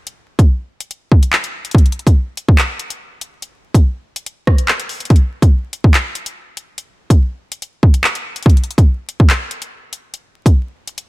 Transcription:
0.07 closed hi-hat medium
0.39 kick loud
0.39 closed hi-hat medium
0.80 closed hi-hat medium
0.91 closed hi-hat medium
1.12 kick loud
1.23 closed hi-hat medium
1.33 clap loud
1.44 closed hi-hat medium
1.65 closed hi-hat medium
1.71 kick loud
1.71 closed hi-hat medium
1.78 closed hi-hat medium
1.86 closed hi-hat medium
1.92 closed hi-hat medium
1.99 closed hi-hat medium
2.07 kick loud
2.07 closed hi-hat medium
2.37 closed hi-hat medium
2.48 kick loud
2.58 clap loud
2.58 closed hi-hat medium
2.80 closed hi-hat medium
2.90 closed hi-hat medium
3.21 closed hi-hat medium
3.42 closed hi-hat medium
3.74 kick loud
3.74 closed hi-hat medium
4.16 closed hi-hat medium
4.26 closed hi-hat medium
4.47 kick loud
4.47 cross-stick loud
4.58 closed hi-hat medium
4.68 clap loud
4.80 closed hi-hat medium
4.89 open hi-hat medium
5.00 closed hi-hat medium
5.05 closed hi-hat medium
5.10 kick loud
5.10 closed hi-hat medium
5.16 closed hi-hat medium
5.42 kick loud
5.42 closed hi-hat medium
5.73 closed hi-hat medium
5.84 kick loud
5.94 clap loud
5.94 closed hi-hat medium
6.15 closed hi-hat medium
6.26 closed hi-hat medium
6.57 closed hi-hat medium
6.78 closed hi-hat medium
7.10 kick loud
7.10 closed hi-hat medium
7.52 closed hi-hat medium
7.62 closed hi-hat medium
7.83 kick loud
7.94 closed hi-hat medium
8.04 clap loud
8.15 closed hi-hat medium
8.36 closed hi-hat medium
8.43 kick loud
8.43 closed hi-hat medium
8.50 closed hi-hat medium
8.57 closed hi-hat medium
8.64 closed hi-hat medium
8.71 closed hi-hat medium
8.78 kick loud
8.78 closed hi-hat medium
9.09 closed hi-hat medium
9.20 kick loud
9.30 clap loud
9.30 closed hi-hat medium
9.51 closed hi-hat medium
9.62 closed hi-hat medium
9.93 closed hi-hat medium
10.14 closed hi-hat medium
10.46 kick loud
10.46 closed hi-hat medium
10.87 closed hi-hat medium
10.98 closed hi-hat medium

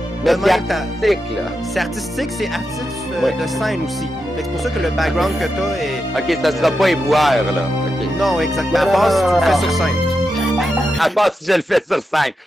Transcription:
0.00 2.65 A#1 soft
0.00 2.66 A#2 soft
0.00 0.35 A#3 soft
0.00 0.34 D4 soft
0.00 0.34 C5 soft
0.00 0.33 D5 medium
0.33 0.74 D4 soft
0.33 0.75 F4 soft
0.33 1.11 A#4 soft
0.33 1.12 G5 medium
0.74 1.14 A#3 soft
0.74 1.12 D4 soft
1.12 1.50 D4 soft
1.12 1.50 F4 soft
1.12 1.52 D5 soft
1.12 1.93 F5 soft
1.51 1.92 A#3 soft
1.51 1.92 D4 soft
1.51 1.91 C5 soft
1.88 2.29 A#4 soft
1.93 2.30 D4 soft
1.93 2.31 F4 soft
2.27 2.69 A#3 soft
2.27 2.69 D4 soft
2.27 2.67 D5 soft
2.27 2.66 A#5 medium
2.68 4.20 C2 soft
2.68 4.21 C3 soft
2.68 3.05 D#3 soft
2.68 3.05 D#4 soft
2.68 3.06 D#5 soft
2.68 3.84 A5 medium
3.05 3.45 G3 soft
3.05 3.45 C4 soft
3.05 4.22 C5 soft
3.45 3.84 D#3 soft
3.45 3.84 D#4 soft
3.83 4.22 G3 soft
3.83 4.22 C4 soft
3.83 4.22 G5 medium
4.22 5.76 D2 soft
4.22 5.76 D3 soft
4.22 4.59 D4 soft
4.22 4.59 F4 soft
4.22 4.61 B4 soft
4.22 5.00 F5 medium
4.62 5.00 B3 soft
4.62 4.99 D4 soft
4.62 5.01 D5 soft
5.00 5.37 D4 soft
5.00 5.38 F4 soft
5.00 5.74 D5 medium
5.00 6.57 F5 medium
5.38 5.76 B3 soft
5.38 5.76 D4 soft
5.75 8.83 C2 soft
5.75 8.83 C3 soft
5.75 6.14 D#4 soft
5.75 6.14 G4 soft
5.75 6.57 D#5 medium
6.17 6.58 C4 soft
6.17 6.56 D#4 soft
6.57 6.95 D#4 soft
6.57 6.96 G4 soft
6.57 6.96 D#5 medium
6.57 7.33 A5 medium
6.96 7.33 C4 soft
6.96 7.31 D#4 soft
6.96 7.33 D5 medium
7.32 7.67 D#4 soft
7.32 7.67 G4 soft
7.32 7.70 D#5 medium
7.32 8.07 G5 medium
7.69 8.07 C4 soft
7.69 8.07 D#4 soft
7.69 8.06 C5 medium
8.06 8.44 D#4 soft
8.06 8.45 G4 soft
8.06 8.44 D5 medium
8.06 8.81 A#5 medium
8.44 8.83 C4 soft
8.44 8.82 D#4 soft
8.44 8.82 D#5 medium
8.81 10.31 F1 medium
8.81 10.31 F2 medium
8.81 9.18 A3 soft
8.81 9.18 A4 soft
8.81 9.55 C5 medium
8.81 9.20 A5 medium
9.20 9.57 C4 soft
9.20 9.57 C5 soft
9.20 10.31 C6 medium
9.55 9.94 A3 soft
9.55 9.94 A4 soft
9.55 9.93 D5 medium
9.93 10.30 C4 soft
9.93 10.30 C5 medium
10.30 10.98 D2 medium
10.30 10.65 D4 soft
10.30 10.98 A#4 medium
10.30 10.65 A#4 soft
10.30 10.67 D6 medium
10.66 10.98 A#3 soft
10.66 10.98 D5 soft
10.66 10.98 F6 medium

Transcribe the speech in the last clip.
Mais c'est t'as- artistique, là. c'est artistique, c'est artiste euh, Ouais. de scène aussi. Fait que c'est pour ça que le background que tu as est. OK, ça sera Euh, pas éboueur, là. OK. Non, exactement. À part si tu le fais sur scène. À part si je le fais sur scène.